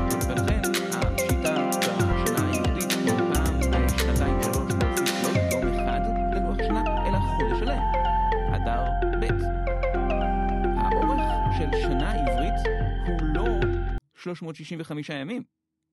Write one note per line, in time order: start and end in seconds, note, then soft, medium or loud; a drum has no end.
0.00 13.98 F3 medium
0.00 1.53 G3 medium
0.00 1.53 C4 medium
0.00 13.98 C4 medium
0.00 1.54 F4 medium
0.00 1.55 G4 medium
0.00 13.98 G4 medium
0.00 5.63 F5 medium
0.00 13.98 F5 medium
0.11 closed hi-hat soft
0.11 frame drum medium
0.11 shaker medium
0.21 kick medium
0.21 closed hi-hat medium
0.21 shaker medium
0.37 0.46 F4 medium
0.37 mid tom medium
0.37 shaker soft
0.47 0.60 G1 medium
0.47 0.62 F4 medium
0.47 kick loud
0.63 0.74 F4 loud
0.63 closed hi-hat soft
0.63 shaker medium
0.75 clap medium
0.75 closed hi-hat medium
0.75 shaker medium
0.92 shaker soft
1.02 1.14 F1 medium
1.02 1.16 C5 medium
1.02 kick loud
1.02 mid tom medium
1.18 1.28 C5 loud
1.18 closed hi-hat soft
1.18 shaker medium
1.29 1.44 F4 medium
1.29 kick loud
1.29 closed hi-hat medium
1.29 shaker soft
1.45 1.55 D#5 loud
1.45 shaker soft
1.55 2.07 G3 medium
1.55 2.08 C4 medium
1.55 2.08 F4 medium
1.55 2.08 G4 medium
1.55 1.98 F5 medium
1.72 closed hi-hat soft
1.72 shaker medium
1.83 clap medium
1.83 closed hi-hat medium
1.83 shaker soft
1.99 2.10 F4 medium
1.99 mid tom medium
1.99 shaker soft
2.09 2.22 F1 loud
2.09 3.03 G3 medium
2.09 3.03 C4 medium
2.09 3.04 F4 medium
2.09 3.05 G4 loud
2.26 2.37 A4 loud
2.26 closed hi-hat soft
2.26 shaker medium
2.37 2.53 D#4 medium
2.37 closed hi-hat medium
2.37 mid tom medium
2.37 shaker medium
2.53 2.63 D#5 loud
2.53 shaker soft
2.64 3.06 F5 medium
2.64 kick loud
2.81 closed hi-hat soft
2.81 shaker medium
2.91 clap loud
2.91 closed hi-hat medium
2.91 shaker medium
3.06 3.69 G3 medium
3.06 3.70 C4 medium
3.06 3.71 F4 medium
3.06 3.71 G4 medium
3.06 3.17 A4 loud
3.06 frame drum medium
3.06 shaker soft
3.18 3.34 F4 medium
3.35 4.22 C2 medium
3.35 3.60 F5 medium
3.35 closed hi-hat soft
3.35 frame drum medium
3.35 shaker medium
3.45 kick loud
3.45 closed hi-hat medium
3.45 frame drum medium
3.45 shaker soft
3.61 3.71 C5 medium
3.61 shaker soft
3.72 4.24 G3 medium
3.72 4.24 C4 medium
3.72 4.24 F4 medium
3.72 4.25 G4 medium
3.72 3.99 F5 medium
3.72 frame drum medium
3.89 kick medium
3.89 closed hi-hat soft
3.89 shaker medium
4.00 4.15 A4 loud
4.00 clap medium
4.00 closed hi-hat medium
4.00 shaker soft
4.16 closed hi-hat soft
4.16 mid tom medium
4.16 shaker soft
4.26 4.38 F1 medium
4.26 4.78 G3 medium
4.26 4.79 C4 medium
4.26 4.79 F4 medium
4.26 4.79 G4 medium
4.42 closed hi-hat soft
4.42 frame drum medium
4.42 shaker medium
4.54 kick medium
4.54 closed hi-hat medium
4.54 shaker medium
4.70 4.80 F4 medium
4.70 mid tom medium
4.70 shaker soft
4.80 5.20 G3 medium
4.80 5.20 C4 medium
4.80 4.96 F4 medium
4.80 5.20 F4 medium
4.80 5.21 G4 loud
4.80 kick loud
4.97 5.08 F4 loud
4.97 closed hi-hat soft
4.97 shaker medium
5.08 clap loud
5.08 closed hi-hat medium
5.08 shaker medium
5.23 5.30 G3 medium
5.23 5.30 C4 medium
5.23 5.31 F4 medium
5.23 5.31 G4 medium
5.23 closed hi-hat soft
5.23 shaker soft
5.35 5.49 C5 medium
5.35 5.64 D#5 medium
5.35 mid tom medium
5.51 5.61 C5 loud
5.51 closed hi-hat soft
5.51 shaker medium
5.60 13.98 F1 medium
5.60 9.91 G3 medium
5.60 9.91 C4 medium
5.60 5.77 F4 medium
5.60 9.92 F4 medium
5.60 9.93 G4 medium
5.60 6.72 F5 medium
5.60 13.98 G5 medium
5.60 closed hi-hat medium
5.60 crash medium
5.78 5.88 D#5 medium
5.78 closed hi-hat soft
5.89 6.31 F5 medium
6.16 closed hi-hat medium
6.32 6.43 F4 medium
6.59 6.70 A4 medium
6.59 closed hi-hat soft
6.70 6.85 D#4 medium
6.70 6.99 A5 loud
6.70 closed hi-hat medium
6.86 6.96 D#5 medium
6.97 7.38 F5 medium
6.97 7.50 A#5 loud
7.13 mid tom medium
7.24 closed hi-hat medium
7.40 7.50 A4 medium
7.51 7.66 F4 medium
7.51 7.57 A#5 medium
7.67 7.92 F5 medium
7.67 closed hi-hat soft
7.78 8.32 A5 medium
7.78 closed hi-hat medium
7.94 8.04 C5 medium
7.94 closed hi-hat soft
8.05 8.31 F5 medium
8.32 8.47 A4 loud
8.32 8.37 A5 medium
8.32 closed hi-hat medium
8.36 8.58 G5 medium
8.48 mid tom soft
8.59 8.64 G5 medium
8.63 9.09 F5 medium
8.75 closed hi-hat soft
8.86 closed hi-hat medium
9.02 9.12 F4 medium
9.13 9.28 F4 medium
9.29 9.40 F4 loud
9.29 mid tom medium
9.41 9.97 F5 medium
9.41 closed hi-hat medium
9.67 9.82 C5 medium
9.83 9.93 C5 medium
9.83 closed hi-hat soft
9.93 13.98 G3 medium
9.93 13.98 C4 medium
9.93 10.09 F4 medium
9.93 13.98 F4 medium
9.93 13.98 G4 medium
9.93 10.75 G5 medium
9.93 closed hi-hat medium
10.10 10.20 D#5 loud
10.10 closed hi-hat soft
10.21 10.63 F5 medium
10.49 closed hi-hat medium
10.64 10.75 F4 medium
10.76 11.58 A5 loud
10.91 11.02 A4 medium
10.91 closed hi-hat soft
11.02 11.17 D#4 medium
11.02 closed hi-hat medium
11.18 11.28 D#5 medium
11.30 11.71 F5 medium
11.46 mid tom medium
11.57 11.83 G5 medium
11.57 closed hi-hat medium
11.73 11.83 A4 loud
11.83 11.99 F4 medium
11.83 12.88 F5 medium
12.00 12.25 F5 medium
12.00 closed hi-hat soft
12.11 closed hi-hat medium
12.27 12.37 C5 medium
12.27 closed hi-hat soft
12.38 12.64 F5 medium
12.65 12.80 A4 loud
12.65 closed hi-hat medium
12.81 mid tom soft
13.08 closed hi-hat soft
13.19 closed hi-hat medium
13.35 13.45 F4 medium
13.46 13.60 F4 medium
13.62 13.72 F4 loud
13.62 mid tom medium
13.73 closed hi-hat medium
13.89 closed hi-hat soft